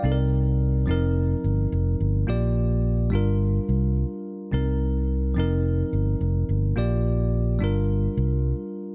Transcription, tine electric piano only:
\new Staff \with { instrumentName = "Tine electric piano" } { \time 4/4 \key f \dorian \tempo 4 = 107 << { d''16 r2. r8. | r1 | r1 | r1 | } \\ { <c c' ees' a' bes'>4. <f c' ees' bes'>2~ <f c' ees' bes'>8 | <bes f' g' d''>4. <g d' f' bes'>2~ <g d' f' bes'>8 | <c c' ees' bes'>4. <f c' ees' bes'>2~ <f c' ees' bes'>8 | <bes f' g' d''>4. <g d' f' bes'>2~ <g d' f' bes'>8 | } >> }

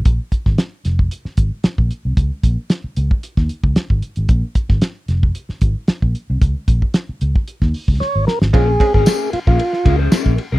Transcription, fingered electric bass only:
\new Staff \with { instrumentName = "Fingered electric bass" } { \clef bass \time 4/4 \key bes \minor \tempo 4 = 113 bes,,16 r8 aes,,16 r8 f,,8 r8 aes,,16 r8 bes,,16 r16 c,16 | des,16 r16 bes,,16 r8. des,16 r8 ees,16 r16 des,16 r16 aes,,16 r16 aes,,16 | bes,,16 r8 aes,,16 r8 f,,8 r8 aes,,16 r8 bes,,16 r16 c,16 | des,16 r16 bes,,16 r8. des,16 r8 ees,16 r16 des,16 r16 aes,,16 r16 aes,,16 |
bes,,8 r16 aes,,16 r8. bes,,16 r8 des,8 r16 bes,,16 r16 c,16 | }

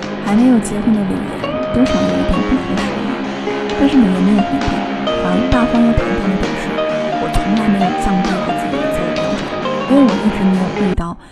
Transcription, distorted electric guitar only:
\new Staff \with { instrumentName = "Distorted electric guitar" } { \clef bass \time 4/4 \key des \major \tempo 4 = 132 <aes, ees aes>1 | <des aes des'>8 <aes des'>8 <des aes des'>8 <des aes des'>8 <des aes des'>8 <des aes des'>8 <des aes des'>8 <aes des'>8 | <des aes des'>8 <aes des'>8 <des aes des'>8 <des aes des'>8 <des aes des'>8 <des aes des'>8 <des aes des'>8 <aes des'>8 | <ees bes ees'>8 <bes ees'>8 <ees bes ees'>8 <ees bes ees'>8 <ees bes ees'>8 <ees bes ees'>8 <ees bes ees'>8 <bes ees'>8 |
<ees bes ees'>8 <bes ees'>8 <ees bes ees'>8 <ees bes ees'>8 <ees bes ees'>8 <ees bes ees'>8 <ees bes ees'>8 <bes ees'>8 | <aes, ees aes>8 <ees aes>8 <aes, ees aes>8 <aes, ees aes>8 <aes, ees aes>8 <aes, ees aes>8 <aes, ees aes>8 <ees aes>8 | }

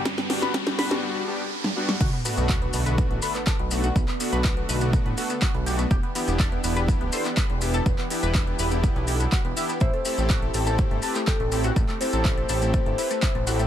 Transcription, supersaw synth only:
\new Staff \with { instrumentName = "Supersaw synth" } { \time 4/4 \key b \phrygian \tempo 4 = 123 r8 <g b d' fis'>4 <g b d' fis'>4 <g b d' g'>8 r8 <g b d' fis'>8 | r8 <a b d' fis'>4 <a b d' fis'>4 <a b d' a'>8 r8 <a b d' fis'>8 | r8 <a b d' fis'>4 <a b d' fis'>4 <a b d' a'>8 r8 <a b d' fis'>8 | r8 <b d' e' g'>4 <b d' e' g'>4 <b d' e' a'>8 r8 <b d' e' g'>8 |
r8 <b d' e' g'>4 <b d' e' g'>4 <b d' e' a'>8 r8 <b d' e' g'>8 | r8 <c' e' g' a'>4 <c' e' g' a'>4 <c' e' g' b'>8 r8 <c' e' g' a'>8 | r8 <c' e' g' a'>4 <c' e' g' a'>4 <c' e' g' b'>8 r8 <c' e' g' a'>8 | }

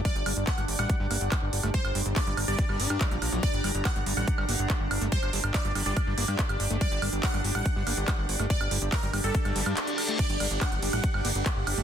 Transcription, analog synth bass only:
\new Staff \with { instrumentName = "Analog synth bass" } { \clef bass \time 4/4 \key g \minor \tempo 4 = 142 r16 g,,16 g,,16 g,,16 r16 g,,16 g,,16 a,,16 r16 g,,16 g,,16 g,,16 r16 g,,16 g,,16 g,,16 | r16 g,,16 g,,16 g,,16 r16 g,,16 g,,16 g,,16 r16 g,,16 g,,16 g,16 r16 bes,,16 bes,,16 bes,,16 | r16 g,,16 g,,16 g,,16 r16 g,,16 g,,16 a,,16 r16 g,,16 g,,16 g,,16 r16 g,,16 g,,16 g,,16 | r16 g,,16 g,,16 g,,16 r16 g,,16 g,,16 g,,16 r16 g,,16 g,,16 g,16 r16 g,,16 g,,16 g,,16 |
r16 g,,16 g,,16 g,,16 r16 g,,16 g,,16 a,,16 r16 g,,16 g,,16 g,,16 r16 g,,16 g,,16 g,,16 | r16 g,,16 g,,16 g,,16 r16 g,,16 g,,16 g,,16 r16 g,,16 g,,16 g,16 r4 | r16 g,,16 g,,16 g,,16 r16 g,,16 g,,16 a,,16 r16 g,,16 g,,16 g,,16 r16 g,,16 g,,16 g,,16 | }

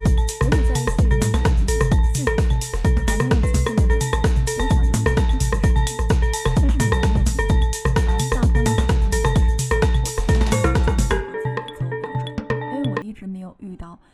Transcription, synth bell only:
\new Staff \with { instrumentName = "Synth bell" } { \time 4/4 \key d \mixolydian \tempo 4 = 129 r16 a''16 r8 a'16 r16 a''16 r8 a'16 r16 a''16 r8 a'16 r16 | a''16 r8 a'16 r16 a''16 r8 a'16 r16 a'16 r8 b'16 r16 a'16 | r16 a'16 a''16 a''16 r8 a'16 a''16 a''16 r8 a'16 a''16 a''16 r8 | a'16 a''16 a''16 r8 a'16 a''16 a''16 r8 a'16 a''16 a''16 r8 a'16 |
a''16 a''16 r8 a'16 a''16 a''16 r8 a'16 a''16 a''16 r8 a'16 a''16 | a''16 r8 a'16 a''16 a''16 r8 a'16 a''16 c''16 e'16 a''16 a''16 r16 g'16 | r16 a'16 a''16 a''16 r8 a'16 a''16 a''16 r8 a'16 a''16 a''16 r8 | }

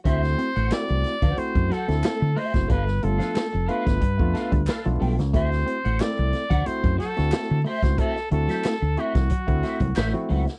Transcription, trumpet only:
\new Staff \with { instrumentName = "Trumpet" } { \time 4/4 \key d \mixolydian \tempo 4 = 91 c''4 d''4 c''8 a'4 c''8 | b'8 a'4 b'2 r8 | c''4 d''4 c''8 a'4 c''8 | a'8 a'4 fis'2 r8 | }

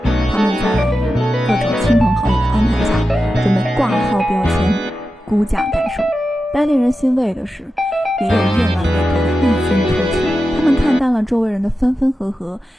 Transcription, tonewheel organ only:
\new Staff \with { instrumentName = "Tonewheel organ" } { \time 4/4 \key e \mixolydian \tempo 4 = 109 <a cis' dis' fis'>4. r8 <a cis' dis' fis'>4. r8 | <a cis' dis' fis'>4. r8 <a cis' dis' fis'>4. r8 | <gis b d' fis'>4 r2. | r2. <a c' ees' g'>4 |
<gis b d' fis'>1 | }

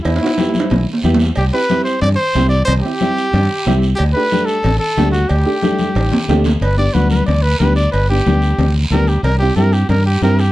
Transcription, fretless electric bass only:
\new Staff \with { instrumentName = "Fretless electric bass" } { \clef bass \time 4/4 \key g \major \tempo 4 = 183 e,8 r4. b,,8 r8 e,4 | c,8 r4. g,8 r8 c,4 | c,8 r4. g,8 r8 c,4 | d,8 r4. a,,8 r8 d,4 |
d,8 r4. a,,8 r8 d,4 | g,,4 d,4 d,4 d,4 | g,,4 d,4 d,4 d,4 | c,4 g,4 g,4 g,4 | }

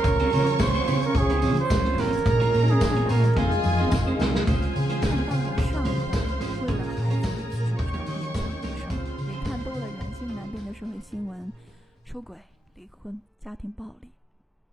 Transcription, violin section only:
\new Staff \with { instrumentName = "Violin section" } { \time 4/4 \key des \lydian \tempo 4 = 108 <des' des'''>2.~ <des' des'''>8 r8 | <bes' bes''>4. r8 <aes' aes''>4. r8 | <aes' aes''>2 <c'' c'''>2 | <bes' bes''>2 <des'' des'''>2 |
<c'' c'''>1 | <bes' bes''>2 <g' g''>2 | }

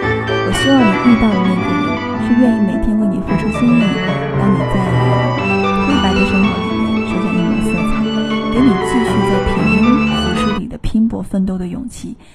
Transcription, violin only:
\new Staff \with { instrumentName = "Violin" } { \time 2/4 \key d \major \tempo 4 = 114 a'''8 g'''8 fis'''8 e'''16 d'''16 | cis'''8 b''16 cis'''16 \tuplet 3/2 { d'''4 b''8 } | a''4 r4 | e'''8 d'''16 e'''16 fis'''8 cis'''8 |
c'''8 b''8 b''4 | e'''8 d'''16 e'''16 fis'''8 e'''8 | cis'''4 e'''16 d'''16 e'''16 fis'''16 | e'''8 d'''16 e'''16 fis'''8 cis'''8 |
c'''8 b''8 b''4 | \key b \dorian e'''8 d'''16 e'''16 fis'''8 dis'''16 b''16 | }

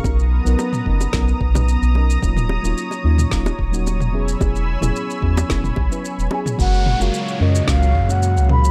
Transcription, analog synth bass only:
\new Staff \with { instrumentName = "Analog synth bass" } { \clef bass \time 4/4 \key fis \major \tempo 4 = 110 b,,8. b,,16 r8 fis,,8 b,,8 b,,8. b,,8. | dis,,8. dis,,16 r8 dis,8 dis,,8 dis,,8. e,,8. | e,,8. e,,16 r8 e,8 e,,8 b,,16 r8 e,,16 r8 | fis,,8. fis,,16 r8 fis,8 cis,8 fis,8. cis,8. | }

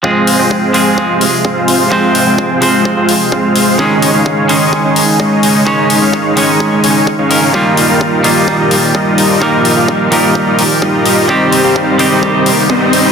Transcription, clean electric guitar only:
\new Staff \with { instrumentName = "Clean electric guitar" } { \time 4/4 \key f \minor \tempo 4 = 128 <f aes c' aes'>4. <f aes c' aes'>2~ <f aes c' aes'>8 | <f aes c' c''>4. <f aes c' c''>2~ <f aes c' c''>8 | <ees aes des' aes'>4. <ees aes des' aes'>2~ <ees aes des' aes'>8 | <ees aes des' des''>4. <ees aes des' des''>2 <ees aes des' bes'>8 |
<ees g bes f'>4. <ees g bes f'>2~ <ees g bes f'>8 | <ees g bes bes'>4. <ees g bes bes'>2~ <ees g bes bes'>8 | <ees g c' g'>4. <ees g c' g'>2~ <ees g c' g'>8 | }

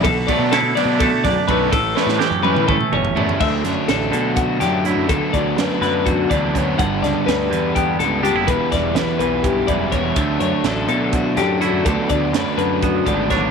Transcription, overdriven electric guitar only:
\new Staff \with { instrumentName = "Overdriven electric guitar" } { \time 7/8 \key d \major \tempo 4 = 124 r8 <b, fis b d'>8 r8 <b, fis b d'>8 r4 <b, fis b d'>8 | r8 <e g cis' e'>8 r8 <e g cis' e'>8 r4 <e g cis' e'>8 | <d fis a d'>8 <fis a d'>8 <d fis a d'>4. <fis a d'>8 <d fis a d'>8 | <d fis b d'>8 <fis b d'>8 <d fis b d'>4. <fis b d'>8 <d fis b d'>8 |
<g, d g b d'>8 <g b d'>8 <g, d g b d'>4. <g b d'>8 <d g b d'>8 | <e g b e'>8 <g b e'>8 <e g b e'>4. <g b e'>8 <e g b e'>8 | <d fis a d'>8 <fis a d'>8 <d fis a d'>4. <fis a d'>8 <d fis a d'>8 | <d fis b d'>8 <fis b d'>8 <d fis b d'>4. <fis b d'>8 <d fis b d'>8 | }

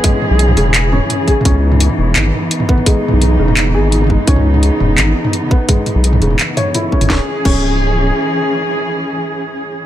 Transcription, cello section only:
\new Staff \with { instrumentName = "Cello section" } { \time 4/4 \key cis \minor \tempo 4 = 170 << { <cis' gis'>1 | <b dis'>1~ | <b dis'>1~ | <b dis'>1~ |
<b dis'>1 | <e cis' gis'>1~ | <e cis' gis'>1 | } \\ { e1~ | e1~ | e1~ | e1~ |
e1 | r1 | r1 | } >> }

